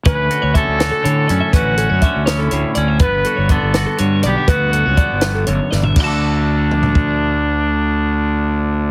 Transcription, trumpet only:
X:1
M:6/8
L:1/8
Q:3/8=81
K:D
V:1 name="Trumpet"
B2 A4 | F3 E2 z | B2 A2 z G | F4 z2 |
D6- | D6 |]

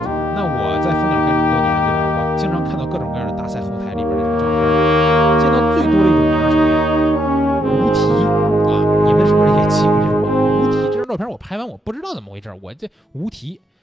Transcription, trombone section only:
X:1
M:4/4
L:1/8
Q:1/4=65
K:Eb
V:1 name="Trombone section"
B,2 B,3 C [G,B,]2 | B,4 E3 _D | C B, A,4 C2 |]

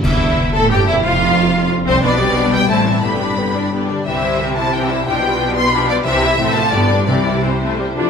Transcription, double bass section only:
X:1
M:3/4
L:1/8
Q:1/4=178
K:C
V:1 name="Double bass section" clef=bass
E,,,3 A,,, G,,, E,,, | F,,,4 z C,, | B,,,4 A,,,2 | G,,,4- G,,, z |
C,,6 | B,,,6 | C,,2 A,,,2 G,,,2 | C,,4- C,, z |]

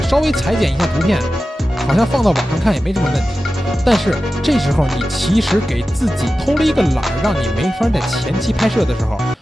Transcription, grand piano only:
X:1
M:4/4
L:1/16
Q:"Swing 16ths" 1/4=154
K:F#
V:1 name="Grand piano"
=e z4 e2 z d2 z B2 z d2 | z e z12 A z | e z4 e2 z d2 z A2 z e2 | z f z12 d z |
f z4 f2 z =e2 z c2 z f2 | z g z12 c' z |]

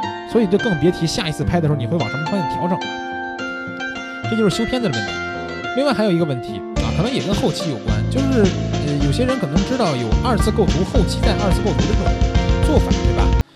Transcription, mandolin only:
X:1
M:4/4
L:1/16
Q:1/4=107
K:Dm
V:1 name="Mandolin"
b4 g8 z2 f2 | a4 g4 f3 g f2 f2 | e3 g f3 e f6 z2 | z16 |
z16 | z16 |]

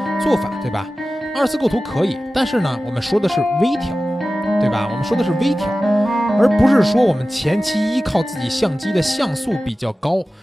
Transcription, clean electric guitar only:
X:1
M:7/4
L:1/8
Q:1/4=130
K:Fdor
V:1 name="Clean electric guitar"
E2 D2 E E2 D C2 D C2 C | F2 C2 E E2 D C2 D C2 C | E2 C2 E E2 D C2 E C2 C |]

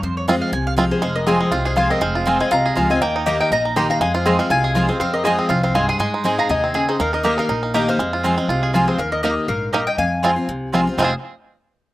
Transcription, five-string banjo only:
X:1
M:4/4
L:1/8
Q:"Swing" 1/4=241
K:Fm
V:1 name="Five-string banjo"
z2 [A,CF] z3 [A,CF] z | A,2 C A, F A F C | A, F C A, F A F C | B, E B, E E E E E |
A, F C A, F A F C | C2 A, C F C A, A | A, E A, A E C A E | E E B, E E E B, E |
A, F C A, F A F C | z2 [B,E] z3 [B,E] z | z2 [A,CF] z3 [A,CF] z | [A,CFA] z6 z |]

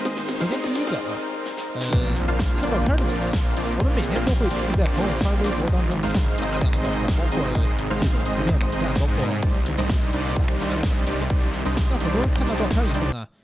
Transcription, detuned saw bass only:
X:1
M:4/4
L:1/16
Q:1/4=128
K:Bbmix
V:1 name="Detuned saw bass" clef=bass
z16 | B,,,3 B,,,3 B,,,3 B,,,3 B,,,2 B,,,2 | B,,,3 B,,,3 B,,,3 B,,,3 B,,,2 B,,,2 | A,,,3 A,,,3 A,,,3 A,,,3 A,,,2 A,,,2 |
A,,,3 A,,,3 A,,,3 A,,, A,,,3 A,,3 | C,,3 C,,3 C,,3 C,,3 C,,2 C,,2 | C,,3 C,,3 C,,3 C,,3 C,,2 C,,2 |]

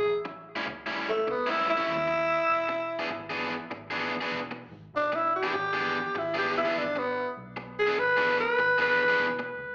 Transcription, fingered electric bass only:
X:1
M:4/4
L:1/8
Q:"Swing" 1/4=98
K:Emix
V:1 name="Fingered electric bass" clef=bass
A,,,2 C,,2 C,,2 ^D,,2 | E,,,2 G,,,2 G,,,2 E,,, G,,, | E,,,2 G,,,2 G,,,2 G,,,2 | B,,,2 G,,,2 G,,,2 E,,, C,, |]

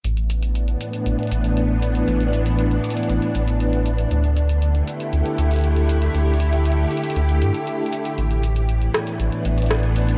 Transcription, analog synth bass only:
X:1
M:4/4
L:1/8
Q:1/4=118
K:D
V:1 name="Analog synth bass" clef=bass
A,,,3 z A,,, A,,,3 | A,,,3 z A,,, A,,,3 | D,,3 z D,, D,,3 | D,,3 z D,, G,, z2 |
A,,,3 z A,,, A,,,3 |]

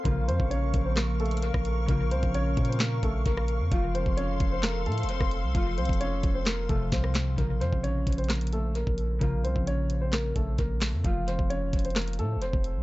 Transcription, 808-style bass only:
X:1
M:4/4
L:1/16
Q:1/4=131
K:Bbm
V:1 name="808-style bass" clef=bass
B,,,2 F,, B,,,3 B,,,6- B,,, B,,,3 | B,,,2 C,, B,,,3 B,,4 B,,,2 B,,,3 F,, | F,,,3 F,,,3 F,,,4 =A,,3/2 F,,,3/2 F,,,2 C,, | F,,,2 C,, F,,,3 F,,,4 F,,,2 C,,4 |
B,,,2 F,, B,,,3 B,,,6- B,,, B,,,3 | B,,,2 C,, B,,,6- B,,, B,,,2 B,,,3 F,, | F,,,3 F,,,3 F,,,4 =A,,3/2 F,,,3/2 F,,,2 C,, |]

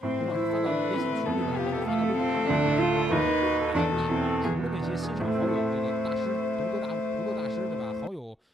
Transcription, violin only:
X:1
M:2/4
L:1/8
Q:1/4=91
K:Am
V:1 name="Violin"
c2 B2 | A G A2- | A2 B2 | A2 ^G z |
c4- | c4 |]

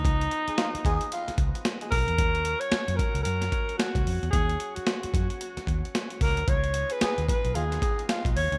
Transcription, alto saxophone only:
X:1
M:4/4
L:1/16
Q:"Swing 16ths" 1/4=112
K:Ebdor
V:1 name="Alto saxophone"
E8- E2 z4 B2- | B3 d3 B2 B4 G4 | A3 G8- G z2 B2 | d3 _c3 c2 A4 z2 d2 |]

